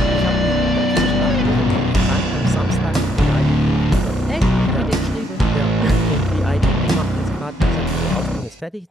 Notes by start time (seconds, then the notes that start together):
Already playing: B0 B1 D5
0.00 F#2 B2
0.46 B1 F#2 B2
0.95 G1 B1 F#2 B2, snare, crash
1.45 B1 F#2 B2, high tom
1.70 floor tom
1.94 B0 B1 F#2, kick, crash
2.19 B0 B1 F#2
2.44 B0 B1 F#2
2.68 B0 B1 F#2
2.94 snare, open hi-hat
3.18 D1 D2 A2 D3, kick
3.92 B0 B1 F#2, kick, open hi-hat
4.41 B1 B2 F#3, kick
4.66 B0 B1 F#2
4.91 snare, open hi-hat
5.40 A1 A2 E3 A3, kick
5.89 kick, open hi-hat
6.14 B0 B1 F#2
6.63 B0 B1 F#2, kick
6.87 B0 B1 F#2, snare, open hi-hat
7.60 E1 E2 B2 E3, kick
7.87 open hi-hat
8.10 B0 B1 F#2